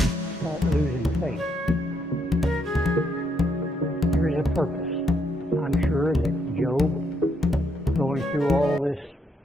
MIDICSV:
0, 0, Header, 1, 5, 480
1, 0, Start_track
1, 0, Tempo, 425532
1, 97, Time_signature, 4, 2, 24, 8
1, 9903, End_track
2, 0, Start_track
2, 0, Title_t, "Shakuhachi"
2, 0, Program_c, 0, 77
2, 1537, Note_on_c, 0, 73, 84
2, 1903, Note_off_c, 0, 73, 0
2, 2737, Note_on_c, 0, 70, 84
2, 2954, Note_off_c, 0, 70, 0
2, 2975, Note_on_c, 0, 68, 88
2, 3650, Note_off_c, 0, 68, 0
2, 9216, Note_on_c, 0, 73, 87
2, 9449, Note_off_c, 0, 73, 0
2, 9456, Note_on_c, 0, 70, 89
2, 9674, Note_off_c, 0, 70, 0
2, 9696, Note_on_c, 0, 75, 89
2, 9903, Note_off_c, 0, 75, 0
2, 9903, End_track
3, 0, Start_track
3, 0, Title_t, "Synth stab"
3, 0, Program_c, 1, 62
3, 462, Note_on_c, 1, 51, 75
3, 462, Note_on_c, 1, 61, 71
3, 462, Note_on_c, 1, 66, 70
3, 462, Note_on_c, 1, 70, 87
3, 619, Note_off_c, 1, 51, 0
3, 619, Note_off_c, 1, 61, 0
3, 619, Note_off_c, 1, 66, 0
3, 619, Note_off_c, 1, 70, 0
3, 1902, Note_on_c, 1, 51, 70
3, 1902, Note_on_c, 1, 61, 65
3, 1902, Note_on_c, 1, 66, 66
3, 1902, Note_on_c, 1, 70, 78
3, 1998, Note_off_c, 1, 51, 0
3, 1998, Note_off_c, 1, 61, 0
3, 1998, Note_off_c, 1, 66, 0
3, 1998, Note_off_c, 1, 70, 0
3, 2383, Note_on_c, 1, 51, 86
3, 2383, Note_on_c, 1, 61, 82
3, 2383, Note_on_c, 1, 66, 79
3, 2383, Note_on_c, 1, 70, 99
3, 2539, Note_off_c, 1, 51, 0
3, 2539, Note_off_c, 1, 61, 0
3, 2539, Note_off_c, 1, 66, 0
3, 2540, Note_off_c, 1, 70, 0
3, 3342, Note_on_c, 1, 61, 70
3, 3342, Note_on_c, 1, 66, 74
3, 3343, Note_on_c, 1, 51, 80
3, 3343, Note_on_c, 1, 70, 87
3, 3438, Note_off_c, 1, 51, 0
3, 3438, Note_off_c, 1, 61, 0
3, 3438, Note_off_c, 1, 66, 0
3, 3438, Note_off_c, 1, 70, 0
3, 4302, Note_on_c, 1, 51, 80
3, 4302, Note_on_c, 1, 61, 72
3, 4302, Note_on_c, 1, 66, 71
3, 4302, Note_on_c, 1, 70, 89
3, 4459, Note_off_c, 1, 51, 0
3, 4459, Note_off_c, 1, 61, 0
3, 4459, Note_off_c, 1, 66, 0
3, 4459, Note_off_c, 1, 70, 0
3, 6223, Note_on_c, 1, 51, 85
3, 6223, Note_on_c, 1, 61, 82
3, 6223, Note_on_c, 1, 66, 80
3, 6223, Note_on_c, 1, 70, 96
3, 6380, Note_off_c, 1, 51, 0
3, 6380, Note_off_c, 1, 61, 0
3, 6380, Note_off_c, 1, 66, 0
3, 6380, Note_off_c, 1, 70, 0
3, 7422, Note_on_c, 1, 51, 78
3, 7422, Note_on_c, 1, 61, 68
3, 7423, Note_on_c, 1, 66, 69
3, 7423, Note_on_c, 1, 70, 84
3, 7518, Note_off_c, 1, 51, 0
3, 7518, Note_off_c, 1, 61, 0
3, 7518, Note_off_c, 1, 66, 0
3, 7518, Note_off_c, 1, 70, 0
3, 8142, Note_on_c, 1, 64, 79
3, 8142, Note_on_c, 1, 68, 71
3, 8142, Note_on_c, 1, 71, 87
3, 8299, Note_off_c, 1, 64, 0
3, 8299, Note_off_c, 1, 68, 0
3, 8299, Note_off_c, 1, 71, 0
3, 9582, Note_on_c, 1, 64, 69
3, 9582, Note_on_c, 1, 68, 64
3, 9582, Note_on_c, 1, 71, 75
3, 9678, Note_off_c, 1, 64, 0
3, 9678, Note_off_c, 1, 68, 0
3, 9678, Note_off_c, 1, 71, 0
3, 9903, End_track
4, 0, Start_track
4, 0, Title_t, "Ambient pad"
4, 0, Program_c, 2, 92
4, 97, Note_on_c, 2, 61, 75
4, 97, Note_on_c, 2, 66, 67
4, 97, Note_on_c, 2, 75, 83
4, 7732, Note_off_c, 2, 61, 0
4, 7732, Note_off_c, 2, 66, 0
4, 7732, Note_off_c, 2, 75, 0
4, 7776, Note_on_c, 2, 56, 75
4, 7776, Note_on_c, 2, 71, 82
4, 7777, Note_on_c, 2, 64, 69
4, 9903, Note_off_c, 2, 56, 0
4, 9903, Note_off_c, 2, 64, 0
4, 9903, Note_off_c, 2, 71, 0
4, 9903, End_track
5, 0, Start_track
5, 0, Title_t, "Drums"
5, 698, Note_on_c, 9, 63, 89
5, 811, Note_off_c, 9, 63, 0
5, 815, Note_on_c, 9, 64, 96
5, 927, Note_off_c, 9, 64, 0
5, 1183, Note_on_c, 9, 64, 82
5, 1294, Note_on_c, 9, 63, 61
5, 1296, Note_off_c, 9, 64, 0
5, 1407, Note_off_c, 9, 63, 0
5, 1895, Note_on_c, 9, 63, 79
5, 2008, Note_off_c, 9, 63, 0
5, 2615, Note_on_c, 9, 63, 85
5, 2728, Note_off_c, 9, 63, 0
5, 2740, Note_on_c, 9, 64, 89
5, 2852, Note_off_c, 9, 64, 0
5, 3105, Note_on_c, 9, 64, 69
5, 3218, Note_off_c, 9, 64, 0
5, 3222, Note_on_c, 9, 63, 67
5, 3335, Note_off_c, 9, 63, 0
5, 3827, Note_on_c, 9, 63, 89
5, 3940, Note_off_c, 9, 63, 0
5, 4540, Note_on_c, 9, 63, 89
5, 4653, Note_off_c, 9, 63, 0
5, 4660, Note_on_c, 9, 64, 87
5, 4773, Note_off_c, 9, 64, 0
5, 5025, Note_on_c, 9, 64, 73
5, 5138, Note_off_c, 9, 64, 0
5, 5138, Note_on_c, 9, 63, 59
5, 5251, Note_off_c, 9, 63, 0
5, 5731, Note_on_c, 9, 63, 97
5, 5844, Note_off_c, 9, 63, 0
5, 6467, Note_on_c, 9, 63, 88
5, 6577, Note_on_c, 9, 64, 89
5, 6580, Note_off_c, 9, 63, 0
5, 6689, Note_off_c, 9, 64, 0
5, 6936, Note_on_c, 9, 64, 76
5, 7049, Note_off_c, 9, 64, 0
5, 7051, Note_on_c, 9, 63, 63
5, 7164, Note_off_c, 9, 63, 0
5, 7666, Note_on_c, 9, 63, 92
5, 7778, Note_off_c, 9, 63, 0
5, 8380, Note_on_c, 9, 63, 89
5, 8493, Note_off_c, 9, 63, 0
5, 8494, Note_on_c, 9, 64, 83
5, 8606, Note_off_c, 9, 64, 0
5, 8876, Note_on_c, 9, 64, 73
5, 8975, Note_on_c, 9, 63, 57
5, 8989, Note_off_c, 9, 64, 0
5, 9088, Note_off_c, 9, 63, 0
5, 9586, Note_on_c, 9, 63, 80
5, 9699, Note_off_c, 9, 63, 0
5, 9903, End_track
0, 0, End_of_file